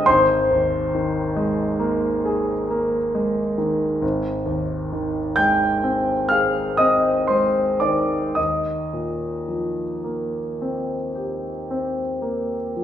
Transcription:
0.06 3.99 G#1 medium
0.06 3.54 C5 medium
0.06 3.58 C6 medium
0.51 1.19 D#2 soft
0.95 1.63 D#3 soft
1.36 2.07 G#3 soft
1.79 2.52 A#3 soft
2.25 2.97 G#4 soft
2.70 3.41 A#3 soft
3.15 3.85 G#3 soft
3.58 4.03 D#3 soft
4.02 8.32 G#1 medium
4.46 5.18 D#2 soft
4.93 5.65 D#3 soft
5.36 6.12 G#3 soft
5.36 6.27 G5 medium
5.36 6.31 G6 medium
5.83 6.61 C4 soft
6.29 7.11 G#4 soft
6.29 6.77 F5 medium
6.29 6.79 F6 medium
6.77 7.61 C4 soft
6.77 7.26 D#5 medium
6.77 7.29 D#6 medium
7.28 8.15 G#3 soft
7.28 7.78 C5 soft
7.28 7.81 C6 medium
7.80 8.36 D#3 soft
7.80 8.32 D5 soft
7.80 8.35 D6 medium
8.35 12.84 D#2 soft
8.35 12.72 D#5 soft
8.35 12.76 D#6 medium
8.93 9.83 A#2 soft
9.48 10.39 F3 soft
10.04 10.94 A#3 soft
10.61 11.49 C4 soft
11.15 12.01 G4 soft
11.71 12.55 C4 soft
12.22 12.84 A#3 soft
12.77 12.84 F3 soft

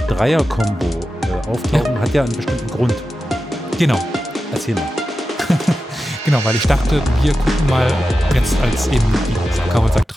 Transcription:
0.00 6.60 F2 medium
0.00 6.60 D#3 medium
0.00 6.60 G#3 medium
0.00 5.81 C4 medium
0.00 5.81 G#4 medium
0.00 1.11 A#4 medium
0.00 0.52 D#5 loud
0.00 5.81 D#5 medium
0.00 riser medium
0.06 5.81 F4 medium
0.06 cross-stick medium
0.19 closed hi-hat soft
0.29 cross-stick soft
0.39 kick loud
0.39 snare soft
0.39 closed hi-hat medium
0.50 cross-stick medium
0.60 1.15 F5 medium
0.60 closed hi-hat soft
0.64 closed hi-hat medium
0.67 closed hi-hat medium
0.81 kick medium
0.81 snare medium
0.92 closed hi-hat medium
1.02 closed hi-hat soft
1.23 1.77 G5 medium
1.23 kick medium
1.23 snare medium
1.23 closed hi-hat medium
1.33 cross-stick soft
1.44 closed hi-hat soft
1.54 closed hi-hat soft
1.64 kick medium
1.64 snare medium
1.64 closed hi-hat medium
1.75 cross-stick medium
1.85 2.40 D#5 medium
1.85 closed hi-hat soft
1.96 cross-stick soft
2.06 kick loud
2.06 snare medium
2.06 closed hi-hat medium
2.27 closed hi-hat soft
2.31 closed hi-hat medium
2.34 closed hi-hat medium
2.48 2.76 C5 medium
2.48 kick loud
2.48 snare medium
2.58 closed hi-hat medium
2.69 closed hi-hat medium
2.89 3.18 C5 medium
2.89 kick medium
2.89 snare medium
2.89 closed hi-hat medium
3.10 closed hi-hat medium
3.21 closed hi-hat soft
3.31 3.86 F5 medium
3.31 kick medium
3.31 snare medium
3.31 closed hi-hat medium
3.52 snare medium
3.52 closed hi-hat soft
3.73 kick loud
3.73 snare medium
3.73 closed hi-hat medium
3.94 4.13 G5 medium
3.94 snare medium
3.94 closed hi-hat soft
3.97 closed hi-hat medium
4.00 closed hi-hat medium
4.14 4.69 F5 medium
4.14 kick loud
4.14 snare medium
4.25 closed hi-hat medium
4.35 snare medium
4.35 closed hi-hat medium
4.56 kick loud
4.56 snare medium
4.56 closed hi-hat medium
4.77 4.96 G5 medium
4.77 snare medium
4.77 closed hi-hat soft
4.88 closed hi-hat soft
4.98 5.38 F5 loud
4.98 kick medium
4.98 snare medium
4.98 closed hi-hat medium
5.08 snare medium
5.19 snare medium
5.19 closed hi-hat soft
5.29 snare medium
5.39 5.79 F5 loud
5.39 kick loud
5.39 snare loud
5.39 closed hi-hat medium
5.50 snare medium
5.60 snare loud
5.60 closed hi-hat soft
5.64 closed hi-hat medium
5.67 snare medium
5.67 closed hi-hat medium
5.81 reverse cymbal medium
6.64 7.04 F1 loud
6.64 10.03 F3 medium
6.64 10.03 D#4 medium
6.64 10.03 G#4 medium
6.64 kick loud
6.64 closed hi-hat medium
6.64 crash loud
6.64 impact medium
6.85 closed hi-hat medium
7.06 7.25 C2 loud
7.06 closed hi-hat medium
7.27 7.67 D#1 loud
7.27 closed hi-hat soft
7.30 closed hi-hat medium
7.34 closed hi-hat medium
7.48 snare loud
7.48 clap medium
7.59 closed hi-hat medium
7.68 8.12 F2 loud
7.68 8.60 F3 medium
7.68 8.60 C4 medium
7.68 8.60 F4 medium
7.68 cross-stick medium
7.68 closed hi-hat medium
7.89 closed hi-hat medium
8.10 8.29 E2 loud
8.10 kick loud
8.10 closed hi-hat medium
8.21 closed hi-hat soft
8.31 8.71 F1 loud
8.31 kick loud
8.31 cross-stick medium
8.31 closed hi-hat medium
8.52 snare medium
8.52 closed hi-hat medium
8.63 8.74 F3 medium
8.63 8.74 C4 medium
8.63 8.74 F4 medium
8.73 8.92 C2 loud
8.73 closed hi-hat medium
8.94 9.13 F1 loud
8.94 closed hi-hat soft
8.97 closed hi-hat medium
9.00 closed hi-hat medium
9.14 9.34 F1 medium
9.14 snare loud
9.14 clap medium
9.25 closed hi-hat medium
9.35 9.78 F2 loud
9.35 cross-stick soft
9.35 closed hi-hat medium
9.46 9.64 F3 medium
9.46 9.64 C4 medium
9.46 9.64 F4 medium
9.46 kick medium
9.56 closed hi-hat medium
9.77 9.96 E2 loud
9.77 kick loud
9.77 closed hi-hat medium
9.88 closed hi-hat soft
9.98 10.03 F1 loud
9.98 kick loud
9.98 closed hi-hat medium

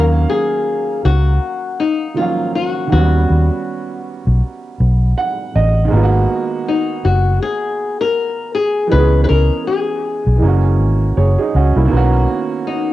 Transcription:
0.00 0.25 D#2 medium
0.00 2.10 D#3 medium
0.00 2.11 F#3 medium
0.00 2.13 A#3 medium
0.00 2.14 C#4 medium
0.00 2.15 F5 medium
0.30 1.00 G#4 medium
1.05 1.38 C#2 medium
1.05 1.82 F#4 loud
1.80 2.18 D#4 medium
2.14 2.85 D#3 soft
2.14 2.24 F3 soft
2.14 2.92 A#3 soft
2.14 2.55 F4 medium
2.19 2.88 F#3 soft
2.19 2.93 C#4 soft
2.19 2.93 F5 medium
2.55 2.91 F#4 medium
2.87 5.83 D#3 medium
2.87 2.98 F#3 soft
2.92 3.25 D#2 medium
2.92 5.88 B3 medium
2.92 5.90 C#4 medium
2.92 4.00 F#4 medium
2.96 5.90 G3 medium
2.96 5.91 F#4 medium
3.30 3.49 D#2 medium
4.27 4.40 B1 medium
4.80 5.13 B1 medium
5.18 5.52 F#5 medium
5.56 5.88 A1 medium
5.56 5.90 D#5 medium
5.85 8.84 D#3 medium
5.85 8.86 G#3 medium
5.91 6.25 G#1 loud
5.91 8.87 A#3 medium
5.91 8.88 B3 medium
5.96 6.01 F4 medium
6.03 8.93 F#4 medium
6.68 7.06 D#4 medium
7.05 7.38 F#1 medium
7.05 7.42 F#4 medium
7.42 8.00 G#4 medium
8.01 8.54 A#4 loud
8.55 8.91 G#4 medium
8.87 10.35 E3 medium
8.87 10.38 G#3 medium
8.92 9.25 C#2 medium
8.92 10.39 B3 medium
8.92 9.23 B4 loud
8.96 10.41 C#4 medium
8.96 10.42 G#4 medium
9.24 9.28 B4 medium
9.29 9.49 C#2 medium
9.29 9.67 A#4 medium
9.67 10.38 G#4 medium
10.27 10.40 B1 medium
10.36 11.86 E3 medium
10.36 11.87 G#3 medium
10.42 10.80 F#1 loud
10.42 10.78 A#3 medium
10.42 10.80 C#4 medium
10.48 10.81 F#4 medium
10.80 11.12 G#1 medium
11.17 11.36 F#1 medium
11.17 11.37 G#4 soft
11.17 11.37 C#5 medium
11.39 11.54 D#4 medium
11.39 11.53 G#4 medium
11.55 11.73 C#2 medium
11.55 11.76 C#4 medium
11.55 11.75 F#4 medium
11.76 11.90 C2 medium
11.76 11.86 A#3 soft
11.76 12.11 E4 medium
11.85 12.93 D#3 medium
11.85 12.93 A#3 medium
11.91 12.25 B1 medium
11.91 12.93 B3 medium
11.91 12.93 C#4 medium
11.96 12.93 F#4 medium
12.67 12.93 D#4 medium

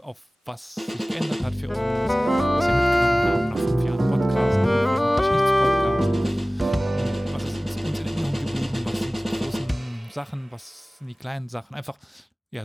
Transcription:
0.77 snare medium
0.88 snare medium
0.99 snare medium
1.09 snare medium
1.20 snare medium
1.31 snare medium
1.40 2.02 G1 medium
1.40 open hi-hat soft
1.67 1.74 E3 soft
1.67 1.77 G#3 medium
1.72 2.05 F3 medium
1.72 2.06 A3 medium
1.72 closed hi-hat soft
1.95 open hi-hat soft
2.05 2.35 D2 medium
2.05 2.26 G3 medium
2.05 2.30 B3 medium
2.05 open hi-hat soft
2.25 2.67 G3 medium
2.25 2.38 A3 medium
2.25 2.68 C4 medium
2.25 2.42 C4 medium
2.25 2.68 F4 medium
2.25 2.68 A4 medium
2.37 2.67 F#1 medium
2.37 2.61 A3 medium
2.37 2.62 D4 medium
2.37 closed hi-hat soft
2.58 3.55 D4 medium
2.58 3.56 F4 loud
2.58 open hi-hat soft
2.69 3.31 C2 medium
2.69 open hi-hat soft
2.80 snare soft
2.91 snare soft
3.02 closed hi-hat medium
3.23 3.33 F3 medium
3.23 3.34 B3 medium
3.23 3.34 E4 medium
3.23 3.34 G4 medium
3.23 kick medium
3.35 3.65 D2 medium
3.35 open hi-hat soft
3.55 3.97 F3 medium
3.55 3.97 B3 medium
3.55 3.97 E4 medium
3.55 3.97 G4 medium
3.55 snare medium
3.66 3.96 B1 medium
3.66 closed hi-hat medium
3.88 open hi-hat soft
3.98 4.48 C2 medium
3.98 4.17 G#3 medium
3.98 4.17 C#4 medium
3.98 4.17 F#4 medium
3.98 4.17 A#4 medium
3.98 open hi-hat soft
4.20 4.89 G3 medium
4.20 4.89 C4 soft
4.20 4.90 F4 medium
4.20 4.90 A4 medium
4.31 4.67 F3 medium
4.31 closed hi-hat medium
4.35 4.67 A3 medium
4.51 4.63 G2 medium
4.51 open hi-hat soft
4.63 5.27 G1 medium
4.63 4.88 G3 medium
4.63 4.87 A#3 medium
4.63 open hi-hat soft
4.86 4.99 A3 medium
4.86 5.00 C4 medium
4.96 5.21 A#3 medium
4.96 5.21 D4 medium
4.96 closed hi-hat medium
5.17 6.23 D4 medium
5.17 6.23 G4 loud
5.17 kick medium
5.17 ride medium
5.30 5.96 C2 medium
5.64 5.98 F3 medium
5.64 5.98 A#3 medium
5.64 5.98 E4 soft
5.64 5.98 G4 medium
5.64 closed hi-hat medium
5.99 6.69 G1 medium
5.99 6.20 F3 medium
5.99 6.20 A#3 medium
5.99 6.20 E4 medium
5.99 6.20 G4 medium
5.99 snare soft
6.12 snare soft
6.24 snare medium
6.37 snare soft
6.60 9.70 G2 medium
6.60 6.72 C4 medium
6.60 6.72 F4 soft
6.60 6.72 B4 soft
6.60 6.72 D5 medium
6.60 kick medium
6.60 crash medium
6.68 9.73 G3 medium
6.73 9.72 G1 medium
6.73 9.76 D4 medium
6.73 kick loud
6.73 crash medium
6.80 9.79 B4 medium
6.87 9.82 D5 medium
6.97 snare soft
7.04 snare soft
7.13 snare soft
7.25 snare soft
7.38 snare soft
7.45 snare soft
7.53 snare medium
7.65 snare medium
7.76 snare medium
7.84 snare medium
7.93 snare medium
8.05 snare medium
8.16 snare medium
8.23 snare medium
8.33 snare medium
8.46 snare medium
8.54 snare medium
8.61 snare medium
8.73 snare medium
8.86 snare medium
8.93 snare medium
9.01 snare medium
9.14 snare medium
9.25 snare medium
9.32 snare medium
9.41 snare medium
9.54 snare medium
9.69 kick medium
9.69 crash medium

